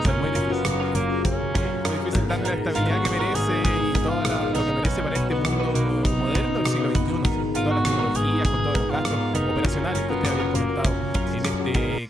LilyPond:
<<
  \new Staff \with { instrumentName = "Clean electric guitar" } { \time 4/4 \key fis \major \tempo 4 = 100 <cis' eis' ais'>16 r16 <cis' eis' ais'>16 <cis' eis' ais'>16 r16 <cis' eis' ais'>16 <cis' eis' ais'>16 r8. <cis' eis' ais'>16 r16 <cis' eis' ais'>16 r8 <b dis' ais'>16 | <b dis' ais'>16 r16 <b dis' ais'>16 <b dis' ais'>16 r16 <b dis' ais'>16 <b dis' ais'>16 r8. <b dis' ais'>16 r8. <b dis' ais'>16 <b dis' ais'>16 | <dis' fis' b'>16 r16 <dis' fis' b'>16 <dis' fis' b'>16 r16 <dis' fis' b'>16 <dis' fis' b'>16 r8. <dis' fis' b'>16 r8. <dis' fis' b'>16 <dis' fis' b'>16 | <b dis' ais'>16 r16 <b dis' ais'>16 <b dis' ais'>16 r16 <b dis' ais'>16 <b dis' ais'>16 r8. <b dis' ais'>16 r8. <b dis' ais'>16 <b dis' ais'>16 |
<cis' eis' ais'>16 r16 <cis' eis' ais'>16 <cis' eis' ais'>16 r16 <cis' eis' ais'>16 <cis' eis' ais'>16 r8. <cis' eis' ais'>16 r8. <b dis' ais'>16 <b dis' ais'>16 | }
  \new Staff \with { instrumentName = "Tine electric piano" } { \time 4/4 \key fis \major <cis' eis' ais'>8. <cis' eis' fis' ais'>4 <cis' eis' fis' gis'>8. <cis' eis' fis' ais'>8. <cis' eis' fis' ais'>16 <ais b dis' gis' ais'>8~ | <ais b dis' gis' ais'>8. <b dis' gis' cis''>4 <b dis' gis' ais'>8. <b dis' gis' ais'>8. <b dis' gis' ais'>8. | <b fis' b'>8. <b dis' fis' b'>4 <b dis' fis' ais' b'>8. <b dis' fis' b'>8. <b dis' fis' b'>8. | <b dis' gis' ais'>8. <b dis' gis' ais'>4 <b dis' gis' b'>8. <b dis' gis' ais'>8. <b dis' gis' ais'>8. |
<cis' eis' ais'>8. <cis' eis' fis' ais'>4 <cis' eis' fis' ais'>8. <cis' eis' fis' ais'>8. <cis' eis' fis' gis'>16 <b dis' gis' ais'>8 | }
  \new Staff \with { instrumentName = "Tine electric piano" } { \clef bass \time 4/4 \key fis \major r2. r8 gis,8~ | gis,4 r2. | b,4. r2 r8 | gis,4. r2 r8 |
r2. r8 gis,8 | }
  \new Staff \with { instrumentName = "Tenor saxophone" } { \time 4/4 \key fis \major cis'8. b8. ais8 cis'4. r8 | r8 eis'16 fis'8. gis'8 gis'8. eis'8. dis'8 | cis'8. b8. ais8 dis'4. r8 | r8 eis'16 fis'8. gis'8 gis'8. eis'8. dis'8 |
cis'8. b8. ais8 cis'4. r8 | }
  \new Staff \with { instrumentName = "Analog synth pad" } { \time 4/4 \key fis \major << { <eis'' ais''>1~ | <eis'' ais''>1 | r1 | ais''1 |
eis''2.~ eis''8 r8 | } \\ { <fis cis'>2.~ <fis cis'>8 <gis b dis'>8~ | <gis b dis'>1 | <b, fis'>1 | <gis b>1 |
<fis cis'>2.~ <fis cis'>8 <gis b dis'>8 | } >> }
  \new Staff \with { instrumentName = "Double bass" } { \clef bass \time 4/4 \key fis \major fis,,8 fis,,8 fis,,8 fis,,8 fis,,8 fis,8 fis,8 gis,,8~ | gis,,8 gis,,8 gis,,8 gis,,8 gis,,8 gis,8 ais,,8 ais,,8 | b,,8 b,,8 b,,8 b,,8 b,,8 b,8 b,8 fis,,8 | gis,,8 gis,,8 gis,,8 gis,,8 gis,,8 gis,8 gis,8 eis,,8 |
fis,,8 fis,,8 fis,,8 fis,,8 fis,,8 fis,8 fis,8 gis,,8 | }
  \new DrumStaff \with { instrumentName = "Drums" } \drummode { \time 4/4 <hh bd>8 hh8 <hh ss>8 hh8 <hh bd>8 <hh bd>8 <hh ss>8 <hh bd>8 | hh8 hh8 <hh ss>8 hh8 <hh bd>8 <hh bd>8 <hh ss>8 hh8 | <hh bd>8 hh8 <hh ss>8 hh8 <hh bd>8 <hh bd>8 <hh ss>8 <hh bd>8 | <hh bd>8 hh8 <hh ss>8 hh8 <hh bd>8 <hh bd>8 <hh ss>8 hh8 |
<hh bd>8 hh8 <hh ss>8 hh8 <hh bd>8 <hh bd>8 <hh ss>8 <hh bd>8 | }
>>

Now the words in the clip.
a ser muy difícil. Eh, Muy difícil darle la estabilidad que merece y todo lo que merece para este mundo moderno del siglo XXI, con todas las tecnologías, con todos los gastos operacionales que ustedes habían comentado en este